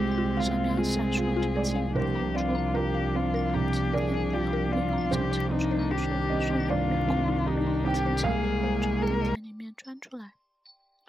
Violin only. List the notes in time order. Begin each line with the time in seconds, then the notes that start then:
Already playing: G4
0.39 F4
0.77 G#4
1.95 G4
2.35 F4
2.75 G4
3.15 F4
3.54 G4
3.94 G#4
4.33 G4
4.72 F4
5.12 G4
5.51 D#4
5.91 G4
6.69 F4
7.46 D#4
7.85 G4
8.23 G#4
9.02 A#4